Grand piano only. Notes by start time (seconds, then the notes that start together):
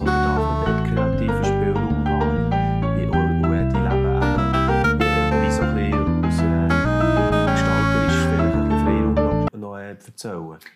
0.05 F#3 F#4 F#5
0.35 A3 A4 A5
0.66 F#4 F#5 F#6
0.96 C4 C5 C6
1.28 A#3 A#4 A#5
1.43 G3 G4 G5
1.75 A#3 A#4 A#5
2.06 G4 G5 G6
2.20 A#3 A#4 A#5
2.51 G3 G4 G5
2.82 C#4 C#5 C#6
3.13 G4 G5 G6
3.43 E4 E5 E6
3.74 A#3 A#4 A#5
3.90 G3 G4 G5
4.21 A#3 A#4 A#5
4.52 G4 G5 G6
4.68 A#3 A#4 A#5
4.99 F3 F4 F5
5.30 A3 A4 A5
5.61 F4 F5 F6
5.92 D4 D5 D6
6.23 G#3 G#4 G#5
6.38 E3 E4 E5
6.70 G#3 G#4 G#5
7.00 E4 E5 E6
7.16 G#3 G#4 G#5
7.46 G3 G4 G5
7.77 C#4 C#5 C#6
8.08 G4 G5 G6
8.39 E4 E5 E6
8.70 A3 A4 A5
8.85 E3 A3 D4
9.17 D4 A4 D5